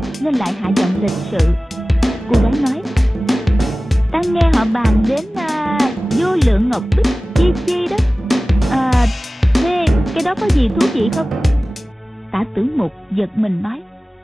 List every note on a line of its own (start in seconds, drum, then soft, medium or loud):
0.03 snare soft
0.14 closed hi-hat medium
0.34 snare soft
0.34 muted conga soft
0.46 snare soft
0.46 closed hi-hat medium
0.64 high conga medium
0.76 snare loud
0.76 closed hi-hat medium
0.76 muted conga soft
0.95 muted conga soft
0.95 high conga medium
1.07 open hi-hat medium
1.07 low conga medium
1.39 kick medium
1.39 closed hi-hat medium
1.71 closed hi-hat medium
1.71 high conga soft
1.90 kick medium
2.02 snare loud
2.02 closed hi-hat medium
2.02 muted conga soft
2.21 muted conga soft
2.33 kick medium
2.33 closed hi-hat medium
2.33 high conga medium
2.33 low conga loud
2.53 snare soft
2.66 closed hi-hat medium
2.83 snare soft
2.83 muted conga soft
2.97 kick medium
2.97 snare soft
2.97 closed hi-hat medium
3.15 high conga medium
3.27 snare loud
3.27 closed hi-hat loud
3.27 muted conga soft
3.47 kick medium
3.47 high conga medium
3.59 snare soft
3.59 open hi-hat medium
3.59 low conga medium
3.91 kick loud
3.91 closed hi-hat medium
3.91 muted conga soft
4.09 muted conga soft
4.22 closed hi-hat medium
4.22 high conga soft
4.41 kick loud
4.53 snare loud
4.53 closed hi-hat medium
4.71 muted conga soft
4.84 kick medium
4.84 closed hi-hat medium
4.84 high conga medium
4.84 low conga medium
5.04 snare soft
5.16 closed hi-hat medium
5.16 muted conga soft
5.35 snare soft
5.35 muted conga soft
5.49 snare soft
5.49 closed hi-hat medium
5.66 high conga medium
5.80 snare loud
5.80 closed hi-hat medium
5.97 muted conga soft
5.97 high conga medium
6.11 open hi-hat medium
6.11 low conga medium
6.42 kick loud
6.42 closed hi-hat medium
6.42 muted conga soft
6.60 muted conga soft
6.73 closed hi-hat medium
6.73 high conga soft
6.92 kick medium
7.04 snare loud
7.04 closed hi-hat medium
7.23 muted conga soft
7.36 kick medium
7.36 closed hi-hat medium
7.36 high conga medium
7.36 low conga medium
7.55 snare soft
7.68 closed hi-hat medium
7.86 snare soft
7.86 muted conga soft
7.98 kick loud
7.98 snare soft
7.98 closed hi-hat medium
8.18 high conga medium
8.30 snare loud
8.30 closed hi-hat medium
8.49 kick medium
8.49 muted conga soft
8.49 high conga medium
8.62 snare soft
8.62 open hi-hat medium
8.62 low conga medium
8.92 kick loud
8.92 closed hi-hat medium
8.92 crash loud
9.24 closed hi-hat medium
9.43 kick loud
9.55 snare loud
9.55 closed hi-hat medium
9.76 muted conga soft
9.87 kick medium
9.87 closed hi-hat medium
9.87 high conga medium
9.87 low conga loud
10.06 snare soft
10.19 closed hi-hat medium
10.19 muted conga soft
10.37 snare soft
10.37 muted conga soft
10.49 kick medium
10.49 snare soft
10.49 closed hi-hat medium
10.70 high conga medium
10.81 snare loud
10.81 closed hi-hat loud
10.81 muted conga soft
11.00 muted conga soft
11.00 high conga medium
11.12 closed hi-hat medium
11.12 low conga medium
11.31 low conga medium
11.44 kick medium
11.44 closed hi-hat medium
11.44 muted conga soft
11.63 muted conga soft
11.76 closed hi-hat medium